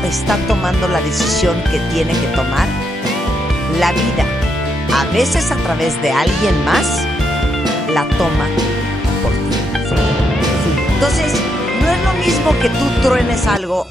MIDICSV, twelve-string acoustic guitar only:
0, 0, Header, 1, 2, 480
1, 0, Start_track
1, 0, Key_signature, -1, "minor"
1, 0, Tempo, 461538
1, 765, Time_signature, 4, 2, 24, 8
1, 14115, End_track
2, 0, Start_track
2, 0, Title_t, "Twelve-string acoustic guitar"
2, 0, Program_c, 0, 25
2, 39, Note_on_c, 0, 67, 51
2, 44, Note_on_c, 0, 64, 46
2, 59, Note_on_c, 0, 62, 39
2, 264, Note_off_c, 0, 62, 0
2, 266, Note_off_c, 0, 64, 0
2, 269, Note_on_c, 0, 48, 69
2, 270, Note_off_c, 0, 67, 0
2, 273, Note_on_c, 0, 55, 78
2, 276, Note_on_c, 0, 62, 81
2, 278, Note_on_c, 0, 64, 73
2, 282, Note_on_c, 0, 67, 84
2, 496, Note_off_c, 0, 67, 0
2, 509, Note_on_c, 0, 67, 54
2, 512, Note_off_c, 0, 64, 0
2, 517, Note_off_c, 0, 48, 0
2, 519, Note_off_c, 0, 55, 0
2, 521, Note_off_c, 0, 62, 0
2, 524, Note_on_c, 0, 64, 45
2, 536, Note_on_c, 0, 62, 42
2, 757, Note_off_c, 0, 67, 0
2, 758, Note_off_c, 0, 64, 0
2, 763, Note_off_c, 0, 62, 0
2, 765, Note_on_c, 0, 50, 70
2, 766, Note_on_c, 0, 57, 79
2, 770, Note_on_c, 0, 64, 78
2, 775, Note_on_c, 0, 62, 78
2, 779, Note_on_c, 0, 69, 78
2, 983, Note_off_c, 0, 69, 0
2, 996, Note_on_c, 0, 69, 50
2, 998, Note_off_c, 0, 64, 0
2, 1006, Note_off_c, 0, 50, 0
2, 1006, Note_off_c, 0, 57, 0
2, 1011, Note_off_c, 0, 62, 0
2, 1011, Note_on_c, 0, 64, 44
2, 1021, Note_on_c, 0, 62, 41
2, 1221, Note_off_c, 0, 62, 0
2, 1226, Note_on_c, 0, 50, 65
2, 1232, Note_off_c, 0, 64, 0
2, 1234, Note_off_c, 0, 69, 0
2, 1234, Note_on_c, 0, 62, 78
2, 1235, Note_on_c, 0, 57, 69
2, 1244, Note_on_c, 0, 64, 77
2, 1247, Note_on_c, 0, 69, 81
2, 1469, Note_off_c, 0, 69, 0
2, 1476, Note_off_c, 0, 50, 0
2, 1477, Note_off_c, 0, 64, 0
2, 1480, Note_off_c, 0, 57, 0
2, 1480, Note_off_c, 0, 62, 0
2, 1482, Note_on_c, 0, 69, 54
2, 1489, Note_on_c, 0, 64, 46
2, 1501, Note_on_c, 0, 62, 42
2, 1715, Note_off_c, 0, 62, 0
2, 1717, Note_on_c, 0, 53, 56
2, 1719, Note_on_c, 0, 58, 57
2, 1724, Note_off_c, 0, 69, 0
2, 1725, Note_off_c, 0, 64, 0
2, 1729, Note_on_c, 0, 62, 62
2, 1732, Note_on_c, 0, 70, 62
2, 1933, Note_off_c, 0, 70, 0
2, 1945, Note_off_c, 0, 62, 0
2, 1946, Note_on_c, 0, 70, 47
2, 1957, Note_off_c, 0, 53, 0
2, 1957, Note_on_c, 0, 62, 46
2, 1960, Note_off_c, 0, 58, 0
2, 1970, Note_on_c, 0, 53, 42
2, 1972, Note_on_c, 0, 58, 43
2, 2168, Note_off_c, 0, 53, 0
2, 2179, Note_off_c, 0, 58, 0
2, 2180, Note_on_c, 0, 53, 86
2, 2182, Note_off_c, 0, 62, 0
2, 2183, Note_off_c, 0, 70, 0
2, 2183, Note_on_c, 0, 50, 72
2, 2185, Note_on_c, 0, 46, 75
2, 2191, Note_on_c, 0, 58, 80
2, 2194, Note_on_c, 0, 62, 83
2, 2195, Note_on_c, 0, 70, 78
2, 2413, Note_off_c, 0, 70, 0
2, 2423, Note_off_c, 0, 62, 0
2, 2425, Note_on_c, 0, 70, 49
2, 2433, Note_off_c, 0, 53, 0
2, 2434, Note_off_c, 0, 58, 0
2, 2435, Note_off_c, 0, 50, 0
2, 2436, Note_off_c, 0, 46, 0
2, 2436, Note_on_c, 0, 62, 44
2, 2446, Note_on_c, 0, 58, 46
2, 2453, Note_on_c, 0, 53, 41
2, 2657, Note_off_c, 0, 53, 0
2, 2660, Note_off_c, 0, 58, 0
2, 2662, Note_off_c, 0, 62, 0
2, 2662, Note_on_c, 0, 43, 78
2, 2664, Note_on_c, 0, 50, 73
2, 2664, Note_on_c, 0, 59, 86
2, 2669, Note_on_c, 0, 53, 74
2, 2671, Note_off_c, 0, 70, 0
2, 2674, Note_on_c, 0, 62, 76
2, 2675, Note_on_c, 0, 71, 77
2, 2901, Note_off_c, 0, 71, 0
2, 2905, Note_off_c, 0, 62, 0
2, 2914, Note_on_c, 0, 71, 56
2, 2915, Note_off_c, 0, 43, 0
2, 2915, Note_off_c, 0, 50, 0
2, 2916, Note_off_c, 0, 59, 0
2, 2917, Note_on_c, 0, 62, 52
2, 2918, Note_off_c, 0, 53, 0
2, 2927, Note_on_c, 0, 59, 45
2, 2942, Note_on_c, 0, 53, 40
2, 3137, Note_off_c, 0, 53, 0
2, 3139, Note_off_c, 0, 59, 0
2, 3139, Note_off_c, 0, 71, 0
2, 3142, Note_on_c, 0, 43, 70
2, 3142, Note_on_c, 0, 50, 74
2, 3147, Note_off_c, 0, 62, 0
2, 3150, Note_on_c, 0, 53, 78
2, 3151, Note_on_c, 0, 71, 79
2, 3152, Note_on_c, 0, 59, 79
2, 3160, Note_on_c, 0, 62, 81
2, 3375, Note_off_c, 0, 71, 0
2, 3386, Note_off_c, 0, 62, 0
2, 3388, Note_on_c, 0, 71, 55
2, 3391, Note_off_c, 0, 59, 0
2, 3395, Note_off_c, 0, 43, 0
2, 3395, Note_off_c, 0, 50, 0
2, 3399, Note_off_c, 0, 53, 0
2, 3399, Note_on_c, 0, 62, 51
2, 3403, Note_on_c, 0, 59, 47
2, 3416, Note_on_c, 0, 53, 45
2, 3619, Note_off_c, 0, 62, 0
2, 3623, Note_off_c, 0, 53, 0
2, 3627, Note_off_c, 0, 59, 0
2, 3628, Note_on_c, 0, 55, 51
2, 3631, Note_on_c, 0, 62, 58
2, 3638, Note_off_c, 0, 71, 0
2, 3642, Note_on_c, 0, 64, 59
2, 3650, Note_on_c, 0, 67, 64
2, 3856, Note_off_c, 0, 67, 0
2, 3869, Note_on_c, 0, 67, 57
2, 3874, Note_off_c, 0, 64, 0
2, 3878, Note_off_c, 0, 55, 0
2, 3880, Note_off_c, 0, 62, 0
2, 3886, Note_on_c, 0, 64, 49
2, 3898, Note_on_c, 0, 62, 43
2, 4102, Note_on_c, 0, 48, 76
2, 4105, Note_off_c, 0, 64, 0
2, 4106, Note_off_c, 0, 67, 0
2, 4107, Note_off_c, 0, 62, 0
2, 4113, Note_on_c, 0, 55, 75
2, 4117, Note_on_c, 0, 64, 78
2, 4119, Note_on_c, 0, 62, 75
2, 4119, Note_on_c, 0, 67, 79
2, 4341, Note_off_c, 0, 67, 0
2, 4354, Note_on_c, 0, 67, 52
2, 4355, Note_off_c, 0, 48, 0
2, 4357, Note_off_c, 0, 64, 0
2, 4361, Note_off_c, 0, 55, 0
2, 4364, Note_off_c, 0, 62, 0
2, 4370, Note_on_c, 0, 64, 48
2, 4380, Note_on_c, 0, 62, 42
2, 4587, Note_off_c, 0, 62, 0
2, 4588, Note_on_c, 0, 50, 74
2, 4599, Note_off_c, 0, 64, 0
2, 4600, Note_on_c, 0, 62, 82
2, 4601, Note_off_c, 0, 67, 0
2, 4601, Note_on_c, 0, 57, 86
2, 4611, Note_on_c, 0, 64, 81
2, 4612, Note_on_c, 0, 69, 78
2, 4808, Note_off_c, 0, 69, 0
2, 4821, Note_on_c, 0, 69, 52
2, 4825, Note_off_c, 0, 64, 0
2, 4835, Note_off_c, 0, 62, 0
2, 4837, Note_on_c, 0, 64, 50
2, 4838, Note_off_c, 0, 50, 0
2, 4845, Note_off_c, 0, 57, 0
2, 4848, Note_on_c, 0, 62, 45
2, 5071, Note_on_c, 0, 50, 71
2, 5073, Note_off_c, 0, 62, 0
2, 5075, Note_off_c, 0, 69, 0
2, 5077, Note_on_c, 0, 57, 72
2, 5079, Note_off_c, 0, 64, 0
2, 5086, Note_on_c, 0, 62, 82
2, 5091, Note_on_c, 0, 64, 76
2, 5092, Note_on_c, 0, 69, 71
2, 5290, Note_off_c, 0, 69, 0
2, 5302, Note_on_c, 0, 69, 52
2, 5312, Note_off_c, 0, 64, 0
2, 5315, Note_off_c, 0, 62, 0
2, 5320, Note_off_c, 0, 50, 0
2, 5323, Note_off_c, 0, 57, 0
2, 5324, Note_on_c, 0, 64, 46
2, 5328, Note_on_c, 0, 62, 44
2, 5530, Note_on_c, 0, 53, 48
2, 5543, Note_off_c, 0, 62, 0
2, 5547, Note_on_c, 0, 58, 52
2, 5548, Note_off_c, 0, 64, 0
2, 5549, Note_off_c, 0, 69, 0
2, 5552, Note_on_c, 0, 65, 56
2, 5553, Note_on_c, 0, 70, 62
2, 5778, Note_off_c, 0, 70, 0
2, 5784, Note_off_c, 0, 65, 0
2, 5789, Note_off_c, 0, 53, 0
2, 5791, Note_on_c, 0, 70, 54
2, 5794, Note_off_c, 0, 58, 0
2, 5796, Note_on_c, 0, 65, 49
2, 5807, Note_on_c, 0, 58, 41
2, 5817, Note_on_c, 0, 53, 42
2, 6034, Note_off_c, 0, 53, 0
2, 6039, Note_on_c, 0, 46, 70
2, 6040, Note_off_c, 0, 65, 0
2, 6040, Note_off_c, 0, 70, 0
2, 6043, Note_off_c, 0, 58, 0
2, 6046, Note_on_c, 0, 50, 80
2, 6046, Note_on_c, 0, 53, 74
2, 6052, Note_on_c, 0, 65, 81
2, 6056, Note_on_c, 0, 58, 79
2, 6057, Note_on_c, 0, 70, 86
2, 6260, Note_off_c, 0, 70, 0
2, 6271, Note_off_c, 0, 65, 0
2, 6273, Note_on_c, 0, 70, 58
2, 6280, Note_off_c, 0, 58, 0
2, 6283, Note_on_c, 0, 65, 55
2, 6284, Note_off_c, 0, 46, 0
2, 6287, Note_off_c, 0, 50, 0
2, 6287, Note_off_c, 0, 53, 0
2, 6293, Note_on_c, 0, 58, 52
2, 6304, Note_on_c, 0, 53, 44
2, 6517, Note_off_c, 0, 53, 0
2, 6518, Note_off_c, 0, 65, 0
2, 6520, Note_off_c, 0, 70, 0
2, 6525, Note_on_c, 0, 50, 77
2, 6529, Note_on_c, 0, 53, 69
2, 6530, Note_off_c, 0, 58, 0
2, 6531, Note_on_c, 0, 65, 80
2, 6536, Note_on_c, 0, 69, 80
2, 6539, Note_on_c, 0, 62, 84
2, 6752, Note_off_c, 0, 69, 0
2, 6765, Note_on_c, 0, 69, 53
2, 6766, Note_off_c, 0, 50, 0
2, 6769, Note_off_c, 0, 53, 0
2, 6769, Note_off_c, 0, 65, 0
2, 6774, Note_off_c, 0, 62, 0
2, 6786, Note_on_c, 0, 65, 45
2, 6794, Note_on_c, 0, 62, 45
2, 7006, Note_off_c, 0, 62, 0
2, 7006, Note_off_c, 0, 69, 0
2, 7006, Note_on_c, 0, 53, 59
2, 7014, Note_off_c, 0, 65, 0
2, 7018, Note_on_c, 0, 62, 59
2, 7027, Note_on_c, 0, 65, 57
2, 7032, Note_on_c, 0, 69, 63
2, 7221, Note_off_c, 0, 69, 0
2, 7234, Note_on_c, 0, 69, 52
2, 7239, Note_off_c, 0, 65, 0
2, 7247, Note_off_c, 0, 53, 0
2, 7251, Note_on_c, 0, 65, 50
2, 7253, Note_off_c, 0, 62, 0
2, 7265, Note_on_c, 0, 62, 43
2, 7476, Note_off_c, 0, 62, 0
2, 7477, Note_off_c, 0, 69, 0
2, 7479, Note_on_c, 0, 50, 68
2, 7481, Note_off_c, 0, 65, 0
2, 7489, Note_on_c, 0, 53, 71
2, 7489, Note_on_c, 0, 62, 71
2, 7489, Note_on_c, 0, 69, 81
2, 7493, Note_on_c, 0, 65, 83
2, 7712, Note_off_c, 0, 69, 0
2, 7719, Note_off_c, 0, 65, 0
2, 7723, Note_off_c, 0, 50, 0
2, 7724, Note_on_c, 0, 69, 53
2, 7728, Note_off_c, 0, 53, 0
2, 7728, Note_off_c, 0, 62, 0
2, 7731, Note_on_c, 0, 65, 51
2, 7752, Note_on_c, 0, 62, 44
2, 7958, Note_on_c, 0, 53, 60
2, 7959, Note_off_c, 0, 62, 0
2, 7961, Note_off_c, 0, 65, 0
2, 7965, Note_off_c, 0, 69, 0
2, 7972, Note_on_c, 0, 62, 62
2, 7974, Note_on_c, 0, 65, 64
2, 7983, Note_on_c, 0, 69, 66
2, 8185, Note_off_c, 0, 69, 0
2, 8198, Note_on_c, 0, 69, 52
2, 8199, Note_off_c, 0, 65, 0
2, 8203, Note_off_c, 0, 53, 0
2, 8209, Note_off_c, 0, 62, 0
2, 8211, Note_on_c, 0, 65, 47
2, 8221, Note_on_c, 0, 62, 47
2, 8442, Note_off_c, 0, 69, 0
2, 8446, Note_on_c, 0, 43, 81
2, 8449, Note_off_c, 0, 65, 0
2, 8451, Note_off_c, 0, 62, 0
2, 8453, Note_on_c, 0, 50, 77
2, 8455, Note_on_c, 0, 58, 82
2, 8458, Note_on_c, 0, 55, 69
2, 8464, Note_on_c, 0, 62, 82
2, 8464, Note_on_c, 0, 70, 74
2, 8674, Note_off_c, 0, 70, 0
2, 8684, Note_off_c, 0, 62, 0
2, 8686, Note_off_c, 0, 43, 0
2, 8686, Note_on_c, 0, 70, 48
2, 8690, Note_off_c, 0, 50, 0
2, 8691, Note_off_c, 0, 58, 0
2, 8692, Note_off_c, 0, 55, 0
2, 8696, Note_on_c, 0, 62, 51
2, 8704, Note_on_c, 0, 58, 42
2, 8708, Note_on_c, 0, 55, 43
2, 8924, Note_off_c, 0, 55, 0
2, 8926, Note_off_c, 0, 70, 0
2, 8931, Note_off_c, 0, 62, 0
2, 8935, Note_off_c, 0, 58, 0
2, 8936, Note_on_c, 0, 55, 53
2, 8950, Note_on_c, 0, 58, 63
2, 8956, Note_on_c, 0, 62, 64
2, 8970, Note_on_c, 0, 70, 65
2, 9152, Note_off_c, 0, 70, 0
2, 9165, Note_off_c, 0, 62, 0
2, 9165, Note_on_c, 0, 70, 57
2, 9169, Note_off_c, 0, 58, 0
2, 9171, Note_off_c, 0, 55, 0
2, 9177, Note_on_c, 0, 62, 52
2, 9182, Note_on_c, 0, 58, 49
2, 9193, Note_on_c, 0, 55, 44
2, 9405, Note_off_c, 0, 70, 0
2, 9411, Note_off_c, 0, 62, 0
2, 9414, Note_off_c, 0, 58, 0
2, 9419, Note_off_c, 0, 55, 0
2, 9431, Note_on_c, 0, 43, 77
2, 9433, Note_on_c, 0, 50, 74
2, 9438, Note_on_c, 0, 55, 89
2, 9438, Note_on_c, 0, 58, 86
2, 9438, Note_on_c, 0, 62, 82
2, 9447, Note_on_c, 0, 70, 89
2, 9632, Note_off_c, 0, 70, 0
2, 9644, Note_on_c, 0, 70, 62
2, 9646, Note_off_c, 0, 62, 0
2, 9653, Note_off_c, 0, 58, 0
2, 9656, Note_off_c, 0, 55, 0
2, 9658, Note_off_c, 0, 43, 0
2, 9659, Note_off_c, 0, 50, 0
2, 9659, Note_on_c, 0, 62, 58
2, 9665, Note_on_c, 0, 58, 52
2, 9669, Note_on_c, 0, 55, 51
2, 9874, Note_off_c, 0, 55, 0
2, 9885, Note_off_c, 0, 70, 0
2, 9886, Note_off_c, 0, 58, 0
2, 9887, Note_on_c, 0, 55, 73
2, 9892, Note_off_c, 0, 62, 0
2, 9898, Note_on_c, 0, 58, 78
2, 9912, Note_on_c, 0, 62, 73
2, 9912, Note_on_c, 0, 70, 73
2, 10125, Note_off_c, 0, 70, 0
2, 10126, Note_off_c, 0, 55, 0
2, 10131, Note_off_c, 0, 62, 0
2, 10132, Note_off_c, 0, 58, 0
2, 10138, Note_on_c, 0, 70, 49
2, 10143, Note_on_c, 0, 62, 55
2, 10149, Note_on_c, 0, 58, 46
2, 10156, Note_on_c, 0, 55, 42
2, 10355, Note_off_c, 0, 62, 0
2, 10359, Note_off_c, 0, 55, 0
2, 10359, Note_on_c, 0, 50, 77
2, 10363, Note_on_c, 0, 53, 75
2, 10364, Note_off_c, 0, 58, 0
2, 10368, Note_on_c, 0, 62, 81
2, 10370, Note_on_c, 0, 65, 80
2, 10372, Note_off_c, 0, 70, 0
2, 10380, Note_on_c, 0, 69, 88
2, 10593, Note_off_c, 0, 69, 0
2, 10602, Note_off_c, 0, 50, 0
2, 10604, Note_off_c, 0, 53, 0
2, 10605, Note_on_c, 0, 69, 48
2, 10606, Note_off_c, 0, 62, 0
2, 10608, Note_off_c, 0, 65, 0
2, 10619, Note_on_c, 0, 65, 47
2, 10626, Note_on_c, 0, 62, 44
2, 10818, Note_on_c, 0, 53, 56
2, 10820, Note_off_c, 0, 62, 0
2, 10825, Note_off_c, 0, 65, 0
2, 10833, Note_on_c, 0, 62, 69
2, 10836, Note_off_c, 0, 69, 0
2, 10838, Note_on_c, 0, 65, 66
2, 10849, Note_on_c, 0, 69, 67
2, 11064, Note_off_c, 0, 69, 0
2, 11072, Note_off_c, 0, 53, 0
2, 11077, Note_on_c, 0, 69, 56
2, 11079, Note_off_c, 0, 62, 0
2, 11081, Note_off_c, 0, 65, 0
2, 11100, Note_on_c, 0, 65, 55
2, 11103, Note_on_c, 0, 62, 46
2, 11321, Note_off_c, 0, 69, 0
2, 11324, Note_on_c, 0, 43, 77
2, 11331, Note_off_c, 0, 62, 0
2, 11331, Note_on_c, 0, 50, 77
2, 11332, Note_off_c, 0, 65, 0
2, 11335, Note_on_c, 0, 55, 76
2, 11340, Note_on_c, 0, 71, 85
2, 11341, Note_on_c, 0, 59, 79
2, 11343, Note_on_c, 0, 62, 87
2, 11557, Note_off_c, 0, 71, 0
2, 11564, Note_off_c, 0, 43, 0
2, 11568, Note_off_c, 0, 50, 0
2, 11569, Note_on_c, 0, 71, 53
2, 11570, Note_off_c, 0, 55, 0
2, 11573, Note_off_c, 0, 59, 0
2, 11574, Note_off_c, 0, 62, 0
2, 11586, Note_on_c, 0, 62, 51
2, 11590, Note_on_c, 0, 59, 51
2, 11596, Note_on_c, 0, 55, 46
2, 11795, Note_off_c, 0, 55, 0
2, 11807, Note_off_c, 0, 71, 0
2, 11808, Note_on_c, 0, 55, 57
2, 11811, Note_off_c, 0, 59, 0
2, 11815, Note_off_c, 0, 62, 0
2, 11824, Note_on_c, 0, 59, 64
2, 11832, Note_on_c, 0, 62, 67
2, 11832, Note_on_c, 0, 71, 69
2, 12039, Note_off_c, 0, 71, 0
2, 12046, Note_off_c, 0, 55, 0
2, 12047, Note_off_c, 0, 62, 0
2, 12052, Note_on_c, 0, 71, 49
2, 12054, Note_off_c, 0, 59, 0
2, 12059, Note_on_c, 0, 62, 47
2, 12068, Note_on_c, 0, 59, 45
2, 12072, Note_on_c, 0, 55, 41
2, 12284, Note_off_c, 0, 55, 0
2, 12288, Note_off_c, 0, 59, 0
2, 12288, Note_off_c, 0, 71, 0
2, 12289, Note_on_c, 0, 53, 71
2, 12292, Note_off_c, 0, 62, 0
2, 12292, Note_on_c, 0, 60, 84
2, 12300, Note_on_c, 0, 65, 78
2, 12307, Note_on_c, 0, 69, 79
2, 12501, Note_off_c, 0, 69, 0
2, 12514, Note_on_c, 0, 69, 54
2, 12518, Note_off_c, 0, 65, 0
2, 12527, Note_off_c, 0, 53, 0
2, 12528, Note_off_c, 0, 60, 0
2, 12531, Note_on_c, 0, 65, 47
2, 12541, Note_on_c, 0, 60, 44
2, 12755, Note_off_c, 0, 60, 0
2, 12756, Note_on_c, 0, 53, 53
2, 12759, Note_off_c, 0, 69, 0
2, 12767, Note_on_c, 0, 60, 61
2, 12768, Note_off_c, 0, 65, 0
2, 12781, Note_on_c, 0, 65, 60
2, 12785, Note_on_c, 0, 69, 61
2, 12990, Note_off_c, 0, 69, 0
2, 12991, Note_off_c, 0, 65, 0
2, 12995, Note_on_c, 0, 70, 60
2, 12996, Note_on_c, 0, 62, 48
2, 12999, Note_off_c, 0, 60, 0
2, 13000, Note_off_c, 0, 53, 0
2, 13003, Note_on_c, 0, 58, 43
2, 13019, Note_on_c, 0, 53, 47
2, 13235, Note_on_c, 0, 46, 68
2, 13237, Note_off_c, 0, 58, 0
2, 13239, Note_off_c, 0, 53, 0
2, 13240, Note_off_c, 0, 62, 0
2, 13240, Note_off_c, 0, 70, 0
2, 13241, Note_on_c, 0, 50, 70
2, 13250, Note_on_c, 0, 58, 78
2, 13251, Note_on_c, 0, 53, 74
2, 13254, Note_on_c, 0, 62, 77
2, 13259, Note_on_c, 0, 70, 91
2, 13457, Note_off_c, 0, 70, 0
2, 13469, Note_on_c, 0, 70, 56
2, 13470, Note_off_c, 0, 58, 0
2, 13474, Note_off_c, 0, 62, 0
2, 13479, Note_off_c, 0, 53, 0
2, 13480, Note_off_c, 0, 46, 0
2, 13482, Note_on_c, 0, 58, 48
2, 13483, Note_off_c, 0, 50, 0
2, 13487, Note_on_c, 0, 62, 54
2, 13492, Note_on_c, 0, 53, 39
2, 13706, Note_off_c, 0, 53, 0
2, 13713, Note_off_c, 0, 58, 0
2, 13717, Note_off_c, 0, 70, 0
2, 13718, Note_on_c, 0, 53, 62
2, 13720, Note_off_c, 0, 62, 0
2, 13725, Note_on_c, 0, 58, 60
2, 13732, Note_on_c, 0, 62, 63
2, 13739, Note_on_c, 0, 70, 69
2, 13959, Note_off_c, 0, 70, 0
2, 13962, Note_off_c, 0, 53, 0
2, 13963, Note_off_c, 0, 62, 0
2, 13965, Note_off_c, 0, 58, 0
2, 13972, Note_on_c, 0, 70, 60
2, 13975, Note_on_c, 0, 62, 55
2, 13983, Note_on_c, 0, 58, 51
2, 13986, Note_on_c, 0, 53, 48
2, 14115, Note_off_c, 0, 53, 0
2, 14115, Note_off_c, 0, 58, 0
2, 14115, Note_off_c, 0, 62, 0
2, 14115, Note_off_c, 0, 70, 0
2, 14115, End_track
0, 0, End_of_file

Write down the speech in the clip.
está tomando la decisión que tiene que tomar, la vida, a veces a través de alguien más, la toma por ti. Sí. Sí. Entonces, no es lo mismo que tú truenes algo